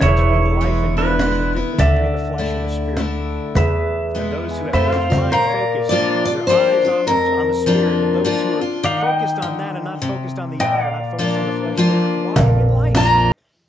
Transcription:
0.01 1.61 E1 medium
0.01 1.15 E2 loud
0.01 0.94 E4 medium
0.01 1.75 G#4 medium
0.01 1.75 B4 medium
0.01 0.26 C#5 medium
0.01 0.97 C#5 medium
0.01 1.77 E5 medium
0.01 1.75 E5 medium
0.01 cajon bass loud
0.26 1.76 B4 medium
0.61 0.95 E3 medium
0.61 0.96 G#3 medium
0.61 0.96 B3 soft
0.61 0.95 E4 medium
0.61 cajon slap soft
0.97 1.19 B3 soft
0.97 1.52 D4 medium
0.97 1.18 E4 medium
0.97 1.52 B4 medium
1.19 1.54 E3 medium
1.19 1.54 G#3 medium
1.19 1.55 B3 medium
1.19 1.55 E4 medium
1.19 cajon slap medium
1.56 1.78 B3 soft
1.56 1.78 E4 medium
1.78 3.37 D2 medium
1.78 2.37 D3 medium
1.78 3.52 A4 medium
1.78 3.52 D5 medium
1.78 3.54 D5 medium
1.78 3.52 E5 medium
1.78 3.54 E5 medium
1.78 cajon bass loud
2.38 2.94 D3 soft
2.38 2.95 A3 medium
2.38 2.95 D4 medium
2.38 2.95 E4 medium
2.38 cajon slap soft
2.97 3.53 D3 medium
2.97 3.53 A3 medium
2.97 3.54 D4 medium
2.97 3.54 E4 medium
2.97 cajon slap medium
3.55 4.61 E2 medium
3.55 4.69 E2 medium
3.55 4.71 G#4 medium
3.55 4.71 B4 medium
3.55 4.72 B4 medium
3.55 4.71 E5 medium
3.55 4.73 E5 medium
3.55 cajon bass medium
4.15 4.71 E3 medium
4.15 4.71 G#3 medium
4.15 4.71 B3 medium
4.15 4.72 E4 medium
4.15 cajon slap soft
4.51 4.72 G#5 medium
4.73 5.26 F2 medium
4.73 5.08 D#3 medium
4.73 5.08 A3 medium
4.73 5.08 C4 medium
4.73 5.09 F4 medium
4.73 5.32 A4 medium
4.73 4.89 B4 medium
4.73 5.32 C5 medium
4.73 4.90 E5 medium
4.73 5.06 F5 medium
4.73 cajon slap medium
4.89 5.31 C5 medium
4.89 5.32 F5 medium
4.89 cajon slap medium
5.09 5.32 C4 soft
5.09 5.31 F4 medium
5.09 5.30 D5 medium
5.09 cajon bass medium
5.32 6.45 A#2 loud
5.32 5.89 A#4 medium
5.32 5.57 C5 medium
5.32 8.81 F5 medium
5.57 8.81 D5 medium
5.89 6.25 F3 medium
5.89 6.25 A#3 medium
5.89 6.26 D4 medium
5.89 6.26 F4 loud
5.89 6.24 D5 loud
6.25 6.49 D4 medium
6.25 6.48 F4 medium
6.25 6.32 D5 loud
6.47 6.84 F3 medium
6.47 6.84 A#3 medium
6.47 6.84 D4 loud
6.47 7.06 C5 loud
6.51 6.84 F4 loud
6.85 7.08 D4 soft
6.85 7.07 F4 medium
7.07 8.21 F2 loud
7.07 8.21 A#4 medium
7.66 8.23 F3 medium
7.66 8.23 A#3 medium
7.66 8.24 D4 loud
7.66 8.24 F4 medium
8.25 8.59 F3 medium
8.25 8.60 A#3 medium
8.25 8.60 D4 loud
8.25 8.60 F4 medium
8.61 8.84 D4 soft
8.61 8.83 F4 medium
8.83 9.97 D#3 loud
8.83 9.04 D5 medium
8.83 9.10 F5 medium
9.04 10.58 D#5 medium
9.10 10.59 G5 medium
9.42 9.99 D3 medium
10.02 10.58 C3 medium
10.60 11.73 A#2 loud
10.60 10.80 D#5 medium
10.60 10.86 G5 medium
10.80 13.32 D5 medium
10.86 13.32 F5 medium
11.19 11.75 F3 medium
11.19 11.75 A#3 medium
11.19 11.76 D4 medium
11.19 11.76 F4 medium
11.77 12.34 F3 loud
11.77 12.34 A#3 medium
11.77 12.34 D4 medium
11.77 12.35 F4 loud
12.36 13.32 A#1 loud
12.36 13.32 F2 loud
12.36 13.32 A#4 medium
12.36 13.32 D5 medium
12.36 13.32 F5 medium
12.36 cajon bass loud
12.95 13.32 F3 medium
12.95 13.32 A#3 medium
12.95 13.32 D4 medium
12.95 13.32 F4 medium
12.95 13.32 A#5 loud
12.95 cajon slap loud

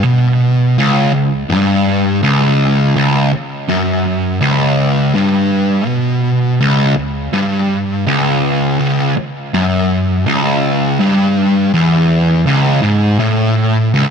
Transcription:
0.04 0.76 B2 loud
0.78 1.12 C#2 loud
1.13 1.42 C#2 medium
1.50 2.21 G2 loud
2.23 2.94 C#2 loud
2.96 3.31 C#2 loud
3.33 muted distorted electric guitar stroke medium
3.69 4.40 F#2 loud
4.41 5.13 C#2 loud
5.15 5.86 G2 loud
5.86 6.58 B2 loud
6.61 6.96 C#2 loud
6.97 7.26 C#2 medium
7.33 8.05 G2 loud
8.07 8.78 C#2 medium
8.80 9.15 C#2 loud
9.17 muted distorted electric guitar stroke medium
9.54 10.26 F#2 loud
10.26 10.98 C#2 loud
11.00 11.72 G2 loud
11.74 12.45 E2 loud
12.47 12.82 C#2 loud
12.83 13.18 G#2 loud
13.20 13.92 A2 loud
13.94 14.10 C#2 loud

